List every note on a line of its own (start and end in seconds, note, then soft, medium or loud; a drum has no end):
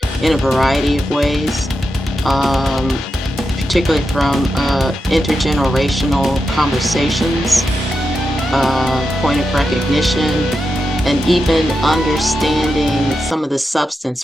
0.03 0.14 B0 medium
0.03 0.14 B1 medium
0.03 0.14 F#2 medium
0.03 kick loud
0.03 crash loud
0.14 0.26 B0 medium
0.14 0.25 B1 medium
0.14 0.26 F#2 medium
0.14 kick medium
0.26 0.38 B0 medium
0.26 0.38 B1 medium
0.26 0.38 F#2 medium
0.26 kick medium
0.26 ride medium
0.39 0.50 B0 medium
0.39 0.50 B1 medium
0.39 0.51 F#2 medium
0.39 kick medium
0.51 0.62 B0 medium
0.51 0.62 B1 medium
0.51 0.62 F#2 medium
0.51 snare loud
0.51 ride loud
0.63 0.74 B0 medium
0.63 0.74 B1 medium
0.63 0.75 F#2 medium
0.63 kick loud
0.75 0.86 E1 loud
0.75 0.86 E2 medium
0.75 0.87 B2 loud
0.75 kick medium
0.75 ride medium
0.87 0.98 B0 medium
0.87 0.98 B1 medium
0.87 0.98 F#2 medium
0.87 kick medium
0.98 1.10 B0 medium
0.98 1.10 B1 medium
0.98 1.11 F#2 medium
0.98 kick loud
0.98 ride loud
1.11 muted picked electric bass stroke soft
1.11 muted distorted electric guitar stroke medium
1.22 1.33 B0 medium
1.22 1.34 B1 medium
1.22 1.34 F#2 medium
1.22 kick medium
1.22 ride medium
1.34 1.45 B0 medium
1.34 1.46 B1 medium
1.34 1.47 F#2 medium
1.34 kick medium
1.47 1.58 B0 medium
1.47 1.57 B1 loud
1.47 1.58 F#2 loud
1.47 snare loud
1.47 ride medium
1.58 1.70 B0 medium
1.58 1.69 B1 medium
1.58 1.70 F#2 medium
1.58 kick medium
1.70 1.82 B0 medium
1.70 1.81 B1 medium
1.70 1.82 F#2 medium
1.70 kick medium
1.70 ride medium
1.82 1.94 B0 medium
1.82 1.93 B1 medium
1.82 1.94 F#2 medium
1.82 kick medium
1.94 2.06 B0 medium
1.94 2.05 B1 medium
1.94 2.06 F#2 medium
1.94 kick medium
1.94 ride medium
2.06 2.17 B0 medium
2.06 2.17 B1 medium
2.06 2.17 F#2 medium
2.06 kick medium
2.18 2.29 B0 medium
2.18 2.29 B1 medium
2.18 2.29 F#2 medium
2.18 kick medium
2.18 ride medium
2.30 2.42 B0 medium
2.30 2.40 B1 medium
2.30 2.41 F#2 medium
2.30 kick medium
2.41 2.53 B0 medium
2.41 2.53 B1 medium
2.41 2.53 F#2 medium
2.41 snare loud
2.41 ride loud
2.54 2.65 B0 medium
2.54 2.65 B1 medium
2.54 2.66 F#2 medium
2.54 kick loud
2.66 2.77 A1 loud
2.66 2.77 A2 medium
2.66 2.78 E3 medium
2.66 kick medium
2.66 ride medium
2.78 2.89 B0 medium
2.78 2.89 B1 medium
2.78 2.90 F#2 medium
2.78 kick medium
2.90 3.01 B0 medium
2.90 3.01 B1 medium
2.90 3.02 F#2 loud
2.90 kick loud
2.90 ride loud
3.02 muted picked electric bass stroke soft
3.02 muted distorted electric guitar stroke medium
3.14 3.25 F1 loud
3.14 3.25 F2 medium
3.14 3.26 C3 loud
3.14 kick medium
3.14 ride medium
3.25 3.37 B0 medium
3.25 3.37 B1 medium
3.25 3.37 F#2 medium
3.25 kick medium
3.37 3.48 B0 medium
3.37 3.49 B1 medium
3.37 3.50 F#2 medium
3.37 snare loud
3.37 ride loud
3.49 3.61 B0 medium
3.49 3.61 B1 medium
3.49 3.61 F#2 medium
3.49 kick medium
3.49 snare soft
3.61 3.73 B0 medium
3.61 3.73 B1 medium
3.61 3.73 F#2 medium
3.61 kick medium
3.61 ride medium
3.73 3.85 B0 medium
3.73 3.84 B1 medium
3.73 3.85 F#2 medium
3.73 kick medium
3.85 3.97 B0 loud
3.85 3.97 B1 loud
3.85 3.97 F#2 loud
3.85 kick medium
3.85 ride loud
3.97 4.08 B0 medium
3.97 4.09 B1 medium
3.97 4.09 F#2 medium
3.97 kick medium
4.08 4.20 B0 medium
4.08 4.21 B1 medium
4.08 4.21 F#2 medium
4.08 kick loud
4.08 ride medium
4.20 4.32 B0 medium
4.20 4.33 B1 medium
4.20 4.33 F#2 medium
4.20 kick medium
4.33 4.44 B0 medium
4.33 4.45 B1 medium
4.33 4.45 F#2 medium
4.33 snare loud
4.33 ride medium
4.45 4.56 B0 medium
4.45 4.57 B1 medium
4.45 4.58 F#2 medium
4.45 kick loud
4.57 4.68 E1 loud
4.57 4.69 E2 medium
4.57 4.69 B2 loud
4.57 kick medium
4.57 ride medium
4.68 4.80 B0 medium
4.68 4.81 B1 medium
4.68 4.81 F#2 medium
4.68 kick medium
4.80 4.92 B0 medium
4.80 4.93 B1 medium
4.80 4.94 F#2 medium
4.80 kick medium
4.80 ride loud
4.92 muted picked electric bass stroke soft
4.92 muted distorted electric guitar stroke medium
5.05 5.16 B0 medium
5.05 5.16 B1 medium
5.05 5.17 F#2 medium
5.05 kick medium
5.05 ride medium
5.17 5.27 B0 medium
5.17 5.28 B1 medium
5.17 5.29 F#2 medium
5.17 kick medium
5.28 5.39 B0 medium
5.28 5.40 B1 medium
5.28 5.41 F#2 loud
5.28 snare loud
5.28 ride loud
5.40 5.51 B0 medium
5.40 5.53 B1 medium
5.40 5.53 F#2 medium
5.40 kick medium
5.52 5.64 B0 medium
5.52 5.64 B1 medium
5.52 5.65 F#2 medium
5.52 kick medium
5.52 ride medium
5.64 5.76 B0 medium
5.64 5.76 B1 medium
5.64 5.77 F#2 medium
5.64 kick medium
5.76 5.88 B0 medium
5.76 5.87 B1 medium
5.76 5.88 F#2 medium
5.76 kick medium
5.76 ride loud
5.88 6.00 B0 medium
5.88 5.99 B1 medium
5.88 6.00 F#2 medium
5.88 kick medium
6.00 6.11 B0 medium
6.00 6.11 B1 medium
6.00 6.12 F#2 medium
6.00 kick medium
6.00 ride medium
6.12 6.23 B0 medium
6.12 6.23 B1 medium
6.12 6.24 F#2 medium
6.12 kick medium
6.23 6.36 B0 medium
6.23 6.35 B1 medium
6.23 6.36 F#2 medium
6.23 snare loud
6.23 ride loud
6.36 6.47 B0 medium
6.36 6.48 B1 medium
6.36 6.49 F#2 medium
6.36 kick medium
6.48 6.70 D1 medium
6.48 6.71 D2 medium
6.48 6.72 A2 medium
6.48 6.72 D3 loud
6.48 kick medium
6.48 ride medium
6.72 6.83 B0 medium
6.72 6.83 B1 medium
6.72 6.84 F#2 loud
6.72 snare medium
6.84 6.95 A1 loud
6.84 6.95 A2 medium
6.84 6.96 E3 loud
6.84 snare medium
6.96 7.18 B0 medium
6.96 7.19 B1 medium
6.96 7.20 F#2 medium
6.96 7.20 B2 loud
7.09 snare medium
7.20 7.31 E1 medium
7.20 7.31 E2 loud
7.20 7.32 B2 loud
7.20 snare medium
7.32 7.43 D1 medium
7.32 7.43 D2 medium
7.32 7.44 A2 medium
7.44 7.66 B0 medium
7.44 7.66 B1 medium
7.44 7.67 F#2 loud
7.44 7.68 B2 medium
7.44 snare loud
7.56 snare medium
7.67 7.89 B0 medium
7.67 8.42 B1 medium
7.67 8.38 F#2 medium
7.67 8.38 B2 medium
7.67 kick loud
7.67 crash loud
7.91 8.13 E1 medium
7.91 8.14 D4 medium
7.91 8.15 F#5 loud
7.91 ride medium
8.15 8.37 B0 medium
8.15 8.38 D4 medium
8.15 8.39 G5 loud
8.15 ride medium
8.38 8.61 B0 loud
8.38 9.55 B1 medium
8.38 9.57 F#2 medium
8.38 9.56 B2 medium
8.38 8.84 D4 medium
8.38 8.88 F#5 loud
8.38 ride medium
8.63 8.85 B0 medium
8.63 snare loud
8.63 ride loud
8.86 9.08 B0 medium
8.86 9.30 B3 medium
8.86 9.34 E5 loud
8.86 ride medium
9.10 9.32 F#1 medium
9.10 ride medium
9.33 9.55 B0 medium
9.33 9.56 B3 medium
9.33 9.58 D5 loud
9.33 ride medium
9.57 9.79 B0 medium
9.57 10.27 B1 medium
9.57 10.28 F#2 medium
9.57 10.49 F#3 medium
9.57 10.55 B4 loud
9.57 kick medium
9.57 ride medium
9.61 10.26 B2 loud
9.81 10.03 F#1 medium
9.81 ride medium
10.05 10.27 B0 loud
10.05 kick medium
10.05 ride loud
10.27 10.50 B0 medium
10.27 11.46 F#2 medium
10.27 11.45 B2 medium
10.27 ride medium
10.32 11.45 B1 medium
10.52 10.74 F#1 loud
10.52 10.97 D4 medium
10.52 10.97 F#5 medium
10.52 snare loud
10.52 ride loud
10.75 10.97 F#1 medium
10.75 ride medium
10.99 11.21 B0 medium
10.99 kick medium
10.99 ride loud
11.22 11.45 C#1 medium
11.22 ride medium
11.46 11.68 D1 medium
11.46 12.20 D2 medium
11.46 12.17 A2 loud
11.46 12.16 D3 medium
11.46 kick loud
11.46 ride loud
11.69 11.92 G1 loud
11.69 11.93 F#4 medium
11.69 11.95 A5 loud
11.69 ride medium
11.92 12.15 D1 medium
11.92 12.16 F#4 loud
11.92 12.18 B5 loud
11.92 ride loud
12.16 12.39 D1 loud
12.16 13.30 A2 medium
12.16 13.30 D3 medium
12.16 12.61 F#4 medium
12.16 12.61 A5 loud
12.16 ride medium
12.20 13.30 D2 medium
12.40 12.63 D1 loud
12.40 snare loud
12.40 ride loud
12.63 12.87 D1 medium
12.63 13.09 D4 medium
12.63 13.11 G5 loud
12.63 ride medium
12.88 13.10 A1 medium
12.88 ride loud
13.11 13.30 D1 medium
13.11 13.30 D4 medium
13.11 13.30 F#5 loud
13.11 ride medium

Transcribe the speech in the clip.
in a variety of ways, um, particularly from uh, intergenerational conversations, uh, point of recognition, and even understanding some of the substance.